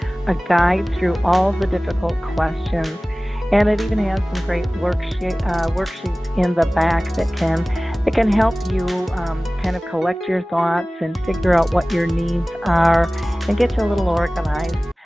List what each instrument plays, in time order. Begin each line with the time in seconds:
Already playing: accordion C#3 F#3 A3 F#4
0.02 808-style bass F#1, synth keys A4, kick
0.39 synth keys B4
0.58 808-style bass C#2, accordion E3 G#3 E4, synth keys C#5, kick
0.78 synth keys E4
0.87 808-style bass C#2, kick
0.96 synth keys F#4
1.15 808-style bass C#2, synth keys G#4, kick
1.34 clap
1.53 synth keys F#4
1.62 808-style bass C#2, kick
1.72 synth keys E4
1.91 808-style bass C#2, kick
2.09 808-style bass F#1, accordion F#3 A3 F#4, synth keys F#4, kick
2.28 808-style bass A1, synth keys E4
2.38 808-style bass F#1, kick
2.47 synth keys F#4
2.57 808-style bass C#2
2.66 808-style bass F#1, synth keys G#4, kick
2.85 clap
3.04 808-style bass F#1, synth keys A4, kick
3.41 synth keys B4
3.60 808-style bass A1, accordion E3 A3 E4, synth keys A4, kick
3.79 synth keys E4, clap
3.89 808-style bass A1, kick
3.98 synth keys F#4
4.17 808-style bass A1, synth keys G#4, kick
4.36 clap
4.54 synth keys F#4
4.64 808-style bass E2, kick
4.74 synth keys E4
4.83 808-style bass B1
4.93 808-style bass A1, kick
5.11 808-style bass F#1, accordion F#3 A3 F#4, synth keys F#4, kick, closed hi-hat
5.21 closed hi-hat
5.30 synth keys E4, closed hi-hat
5.40 808-style bass F#1, kick, closed hi-hat
5.49 synth keys F#4, closed hi-hat
5.54 closed hi-hat
5.59 closed hi-hat
5.63 closed hi-hat
5.68 808-style bass F#1, synth keys G#4, kick
5.77 closed hi-hat
5.87 clap, closed hi-hat
5.96 closed hi-hat
6.06 808-style bass F#1, synth keys A4, kick, closed hi-hat
6.15 closed hi-hat
6.25 closed hi-hat
6.43 synth keys B4, closed hi-hat
6.62 808-style bass C#2, accordion E3 G#3 E4, synth keys C#5, kick, closed hi-hat
6.72 closed hi-hat
6.81 synth keys E4, closed hi-hat
6.91 808-style bass C#2, kick, closed hi-hat
6.99 synth keys F#4, closed hi-hat
7.05 closed hi-hat
7.09 closed hi-hat
7.14 closed hi-hat
7.19 808-style bass C#2, synth keys G#4, kick, open hi-hat
7.28 closed hi-hat
7.38 clap, closed hi-hat
7.47 closed hi-hat
7.57 synth keys F#4, closed hi-hat
7.66 808-style bass C#2, kick, closed hi-hat
7.75 synth keys E4, closed hi-hat
7.94 808-style bass C#2, kick, closed hi-hat
8.13 808-style bass F#1, accordion C#3 F#3 A3 F#4, synth keys F#4, kick, closed hi-hat
8.23 closed hi-hat
8.32 808-style bass A1, synth keys E4, closed hi-hat
8.41 808-style bass F#1, kick, closed hi-hat
8.51 synth keys F#4, closed hi-hat
8.56 closed hi-hat
8.60 808-style bass C#2, closed hi-hat
8.65 closed hi-hat
8.70 808-style bass F#1, synth keys G#4, kick
8.79 closed hi-hat
8.89 clap, closed hi-hat
8.98 closed hi-hat
9.08 808-style bass F#1, synth keys A4, kick, closed hi-hat
9.17 closed hi-hat
9.26 closed hi-hat
9.45 synth keys B4, closed hi-hat
9.64 synth keys A4, kick, snare
9.82 synth keys E4
10.02 synth keys F#4
10.21 synth keys G#4
10.58 synth keys F#4
10.77 synth keys E4
11.15 808-style bass F#1, accordion C#3 F#3 A3 F#4, synth keys F#4, synth bell C#6, kick, closed hi-hat, impact
11.25 closed hi-hat
11.34 synth keys E4, closed hi-hat
11.43 808-style bass F#1, kick, closed hi-hat
11.53 synth keys F#4, closed hi-hat
11.58 closed hi-hat
11.62 closed hi-hat
11.67 closed hi-hat
11.72 808-style bass F#1, synth keys G#4, kick
11.81 closed hi-hat
11.91 synth bell C#6, clap, closed hi-hat
12.00 closed hi-hat
12.09 808-style bass F#1, synth keys A4, kick, closed hi-hat
12.19 closed hi-hat
12.28 closed hi-hat
12.47 synth keys B4, closed hi-hat
12.66 808-style bass C#2, accordion C#3 E3 G#3 E4, synth keys C#5, synth bell E6, kick, closed hi-hat
12.75 closed hi-hat
12.85 synth keys E4, closed hi-hat
12.94 808-style bass C#2, kick, closed hi-hat
13.03 synth keys F#4, synth bell D6, closed hi-hat
13.09 closed hi-hat
13.13 closed hi-hat
13.18 closed hi-hat
13.23 808-style bass C#2, synth keys G#4, synth bell C#6, kick, open hi-hat
13.32 closed hi-hat
13.42 clap, closed hi-hat
13.51 closed hi-hat
13.60 synth keys F#4, closed hi-hat
13.70 808-style bass C#2, kick, closed hi-hat
13.79 synth keys E4, closed hi-hat
13.98 808-style bass C#2, synth bell B5, kick, closed hi-hat
14.17 808-style bass F#1, accordion F#3 A3 F#4, synth keys F#4, synth bell C#6, kick, closed hi-hat
14.26 closed hi-hat
14.36 808-style bass A1, synth keys E4, closed hi-hat
14.45 808-style bass F#1, kick, closed hi-hat
14.55 synth keys F#4, closed hi-hat
14.59 closed hi-hat
14.64 808-style bass C#2, closed hi-hat
14.69 closed hi-hat
14.74 808-style bass F#1, synth keys G#4, kick
14.83 closed hi-hat